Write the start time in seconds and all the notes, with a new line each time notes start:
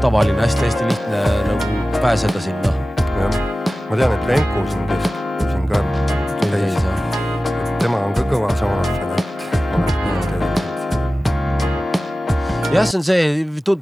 Already playing: C2
0.21 C#2 D#3 A#3 C#4 F4 C#5, kick, closed hi-hat, shaker
0.56 D#3 F3 A#3 C#4 D#4 F4 G#4, closed hi-hat, shaker
0.75 C5
0.90 snare, closed hi-hat, shaker
1.23 D#3 A#3 C#4 F4 C#5, kick, shaker
1.45 A#1
1.60 F3 D#4 A#4, closed hi-hat, shaker
1.93 D#3 A#3 C#4 F4 D#5, shaker
2.29 snare, closed hi-hat, shaker
2.64 C2, kick, shaker
2.97 F1 D#3 G#3 C4 F4, kick, closed hi-hat, shaker
3.32 F3 D#4 G#4, closed hi-hat, shaker
3.66 snare, closed hi-hat, shaker
4.00 D#3 G#3 C4 F4, kick, shaker
4.21 G#1
4.36 F3 D#4 G#4, kick, closed hi-hat, shaker
4.70 shaker
4.89 D#3 G#3 C4 F4
5.04 snare, closed hi-hat, shaker
5.39 C2, shaker
5.73 C#2 D#3 A#3 C#4 F4, kick, closed hi-hat, shaker
5.94 snare
6.08 D#3 F3 A#3 C#4 D#4 F4 G#4, closed hi-hat, shaker
6.28 shaker
6.42 snare, closed hi-hat, shaker
6.75 D#3 A#3 C#4 F4, kick, shaker
6.97 A#1, shaker
7.11 F3 D#4 G#4, closed hi-hat, shaker
7.44 D#3 A#3 C#4 F4, closed hi-hat, shaker
7.66 shaker
7.80 snare, closed hi-hat, shaker
8.15 C2, shaker
8.34 shaker
8.48 F1 D#3 G#3 C4 F4, kick, closed hi-hat, shaker
8.84 F3 D#4 G#4, closed hi-hat, shaker
9.18 snare, closed hi-hat, shaker
9.52 D#3 G#3 C4 F4, kick, shaker
9.73 G#1
9.87 F3 D#4 G#4, kick, closed hi-hat, shaker
10.22 shaker
10.40 D#3 G#3 C4 F4
10.56 snare, closed hi-hat, shaker
10.91 C2, shaker
11.25 C#2 D#3 A#3 C#4 F4, kick, closed hi-hat, shaker
11.60 D#3 F3 A#3 C#4 D#4 F4 G#4, closed hi-hat, shaker
11.94 snare, closed hi-hat, shaker
12.27 D#3 A#3 C#4 F4, kick, shaker
12.49 A#1
12.63 F3 D#4 A#4, closed hi-hat, shaker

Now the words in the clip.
tavaline hästi-hästi lihtne nagu pääseda sinna. Jah, ma tean, et Renku siin, kes siin ka meil käis, käis, et tema on ka kõva saunafanatt, olen ta pilte jälginud siin huviga jah, see on see,